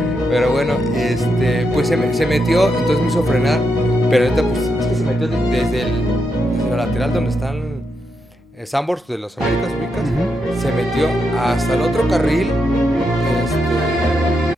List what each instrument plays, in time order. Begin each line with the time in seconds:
Already playing: tuba A#1, double bass section A#1, cello section A#2, trombone section D#3 G#3, ambient pad D#3 G#3 G#4 D#5, french horn section D#4, grand piano G#4 B4, violin section D#5
0.16 double bass section A#1, tuba A#1, cello section A#2, viola section D#3 B4, synth arpeggio sound D#4, french horn section A#4, violin section D#5 A#5
0.43 viola section D#3 B4, synth arpeggio sound B3, violin section D#5
0.68 double bass section A#1, tuba A#1, cello section A#2, viola section D#3 B4, synth arpeggio sound G#3, violin section D#5
0.94 viola section D#3 B4, synth arpeggio sound D#4, french horn section F4, violin section D#5 F5
1.19 double bass section A#1, tuba A#1, cello section A#2, trombone section D#3 D#4, ambient pad F#3 D#4 D#5, viola section F#3 B4, synth arpeggio sound B3, french horn section F#4, violin section D#5 F#5
1.46 viola section F#3 B4, synth arpeggio sound F#4, violin section D#5
1.71 double bass section A#1, tuba A#1, cello section A#2, viola section F#3 B4, grand piano G#4, synth arpeggio sound B4, violin section D#5
1.97 viola section F#3 B4, synth arpeggio sound B3, violin section D#5
2.23 tuba A#1, double bass section A#1, cello section A#2, viola section F#3 B4, synth arpeggio sound F#4, french horn section B4, violin section D#5 B5
2.48 viola section F#3 B4, synth arpeggio sound D#4, violin section D#5
2.73 double bass section A#1, tuba A#1, cello section A#2, viola section F#3 B4, synth arpeggio sound B3, violin section D#5
2.99 viola section F#3 B4, synth arpeggio sound F#4, violin section D#5
3.25 double bass section A#1, tuba A#1, cello section A#2, viola section F#3 B4, synth arpeggio sound B3, french horn section F#4, violin section D#5 F#5
3.51 viola section F#3 B4, synth arpeggio sound F#4, violin section D#5
3.76 double bass section A#1, tuba A#1, cello section A#2, viola section F#3 B4, synth arpeggio sound B4, violin section D#5
4.02 viola section F#3 B4, synth arpeggio sound B3, violin section D#5
4.27 double bass section A#1, tuba A#1, cello section A#2, viola section F#3 B4, synth arpeggio sound F#4, french horn section G#4, grand piano A#4, violin section D#5 G#5
4.53 viola section F#3 B4, synth arpeggio sound D#4, french horn section F#4, violin section D#5 F#5
4.79 double bass section A#1, tuba A#1, cello section A#2, viola section F#3 B4, synth arpeggio sound B3, violin section D#5
5.05 viola section F#3 B4, synth arpeggio sound F#4, violin section D#5
5.30 tuba A#1, double bass section A#1, cello section A#2, trombone section D#3 G#3, synth arpeggio sound G#3, ambient pad G#3, viola section G#3 B4, french horn section F4, violin section D#5 F5
5.56 viola section G#3 B4, synth arpeggio sound D#4, violin section D#5
5.81 tuba A#1, double bass section A#1, cello section A#2, viola section G#3 B4, french horn section D#4, synth arpeggio sound G#4, violin section D#5
6.07 synth arpeggio sound G#3, viola section G#3 B4, violin section D#5
6.32 tuba A#1, double bass section A#1, cello section A#2, viola section G#3 B4, french horn section C#4, synth arpeggio sound D#4, violin section C#5 D#5
6.58 viola section G#3 B4, synth arpeggio sound B3, violin section D#5
6.84 tuba A#1, double bass section A#1, cello section A#2, viola section G#3 B4, synth arpeggio sound G#3, french horn section B3, violin section B4 D#5
7.09 viola section G#3 B4, synth arpeggio sound D#4, violin section D#5
9.38 tuba A#1, double bass section A#1, trombone section C#3 A#3, synth arpeggio sound A#3, viola section A#3 A#4, french horn section A#3, ambient pad A#3 C#4 F4 F5, cello section F4, grand piano G4 G5, violin section C#5 F5
9.65 french horn section G#3, viola section A#3 A#4, synth arpeggio sound A#4, violin section C#5
9.91 tuba A#1, double bass section A#1, viola section A#3 A#4, french horn section A#3, synth arpeggio sound A#4, violin section C#5
10.17 french horn section G#3, synth arpeggio sound A#3, viola section A#3 A#4, grand piano C#5, violin section C#5
10.42 tuba A#1, double bass section A#1, french horn section G3, viola section A#3 A#4, cello section G4, synth arpeggio sound A#4, violin section C#5 G5
10.68 viola section A#3 A#4, synth arpeggio sound A#4, violin section C#5
10.94 tuba A#1, double bass section A#1, french horn section F3, synth arpeggio sound A#3, viola section A#3 A#4, violin section C#5
11.20 french horn section D#3, viola section A#3 A#4, synth arpeggio sound F4, violin section C#5
11.45 tuba A#1, double bass section A#1, french horn section F3, synth arpeggio sound A#3, viola section A#3 A#4, cello section F4, violin section C#5 F5
11.71 viola section A#3 A#4, synth arpeggio sound A#4, violin section C#5
11.96 tuba A#1, double bass section A#1, french horn section G3, viola section A#3 A#4, cello section D#4, synth arpeggio sound A#4, violin section C#5 D#5
12.22 viola section A#3 A#4, synth arpeggio sound A#3, violin section C#5
12.48 tuba A#1, double bass section A#1, french horn section F3, viola section A#3 A#4, cello section C#4, synth arpeggio sound A#4, violin section C#5
12.73 viola section A#3 A#4, french horn section A#3, synth arpeggio sound A#4, violin section C#5
12.98 tuba A#1, double bass section A#1, viola section A#3 A#4, synth arpeggio sound A#3, french horn section C#4, cello section F4, violin section C#5 F5
13.24 viola section A#3 A#4, french horn section C4, synth arpeggio sound F4, violin section C#5
13.49 tuba D#2, double bass section D#2, trombone section A#2 G3, synth arpeggio sound D#3, ambient pad A#3 D#4 G4 D#5, french horn section A#3, viola section A#3 G4, cello section F4, violin section D#5 F5
13.76 viola section A#3 G4, french horn section C4, synth arpeggio sound D#4, violin section D#5
14.01 tuba D#2, double bass section D#2, viola section A#3 G4, french horn section A#3, grand piano C4 C5, synth arpeggio sound D#4, violin section D#5
14.27 synth arpeggio sound D#3, viola section A#3 G4, violin section D#5
14.51 violin section G5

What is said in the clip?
Pero bueno, este, pues se, me- se metió, entonces me hizo frenar, pero ahorita, pues, es que se metió de- desde el, desde la lateral donde están eh, Sambors de las Américas, ubicas, Ujú. se metió hasta el otro carril, este,